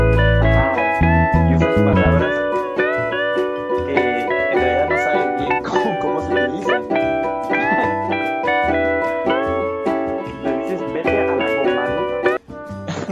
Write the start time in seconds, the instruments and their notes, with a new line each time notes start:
Already playing: fretless electric bass A1, ukulele C#4 E4 G#4 B4, pedal steel guitar G#4 B4
0.16 ukulele C#4 E4 B4, pedal steel guitar B4 D5
0.42 ukulele C#4 E4 G#4 B4, pedal steel guitar C#5 E5
0.76 ukulele C#4 E4 B4, pedal steel guitar E5 G#5
1.01 fretless electric bass E2, ukulele C#4 E4 G#4 B4, pedal steel guitar E5 A5
1.34 fretless electric bass E2, ukulele C#4 E4 B4
1.42 pedal steel guitar G#5
1.60 ukulele C#4 E4 G#4 B4, pedal steel guitar G#4 B4
1.76 fretless electric bass G#2
1.92 fretless electric bass F#2, ukulele C#4 E4 B4, pedal steel guitar A4
1.97 pedal steel guitar C#5
2.05 fretless electric bass E2
2.19 ukulele D4 F#4 A4 B4, pedal steel guitar B4 D5
2.52 ukulele D4 F#4 B4
2.64 pedal steel guitar C#5
2.76 ukulele D4 F#4 A4 B4, pedal steel guitar B4 E5
3.10 ukulele D4 F#4 B4, pedal steel guitar B4 D5
3.35 ukulele D4 F#4 A4 B4
3.69 ukulele D4 F#4 B4
3.94 ukulele D4 F#4 A4 B4, pedal steel guitar D5 F#5
4.27 ukulele D4 F#4 B4, pedal steel guitar C#5 E5
4.53 ukulele D4 F#4 G4 B4, pedal steel guitar F#5
4.57 pedal steel guitar D5
4.88 ukulele D4 F#4 B4, pedal steel guitar D5 F#5
5.13 ukulele D4 F#4 G4 B4
5.46 ukulele D4 F#4 B4
5.50 pedal steel guitar F#5 A5
5.72 ukulele D4 F#4 G4 B4, pedal steel guitar D5
5.76 pedal steel guitar G5
6.06 ukulele D4 F#4 B4
6.30 ukulele D4 F#4 G4 B4
6.36 pedal steel guitar B4 D5
6.65 ukulele D4 F#4 B4
6.69 pedal steel guitar D5 F#5
6.90 ukulele D4 E4 G4 B4
6.96 pedal steel guitar E5 G5
7.24 ukulele D4 E4 B4
7.49 ukulele D4 E4 G4 B4, pedal steel guitar E5
7.54 pedal steel guitar A5
7.83 ukulele D4 E4 B4
8.08 ukulele D4 E4 G4 B4, pedal steel guitar E5
8.13 pedal steel guitar G5
8.43 ukulele D4 E4 B4
8.47 pedal steel guitar D5 F#5
8.67 ukulele D4 E4 G4 B4
8.73 pedal steel guitar B4 E5
9.01 ukulele D4 E4 B4
9.26 ukulele C#4 E4 G4 A4, pedal steel guitar A4
9.30 pedal steel guitar C#5
9.60 ukulele C#4 E4 A4
9.86 ukulele C#4 E4 G4 A4
10.18 ukulele C#4 E4 A4
10.44 ukulele C#4 E4 G4 A4
10.78 ukulele C#4 E4 A4
11.04 ukulele C#4 E4 G4 A4, pedal steel guitar G4 B4
11.38 ukulele C#4 E4 A4, pedal steel guitar A4 C#5
11.64 ukulele D4 F#4 G4 B4, pedal steel guitar B4
11.68 pedal steel guitar D5
11.97 ukulele D4 F#4 B4
12.23 ukulele D4 F#4 G4 B4, pedal steel guitar B4 E5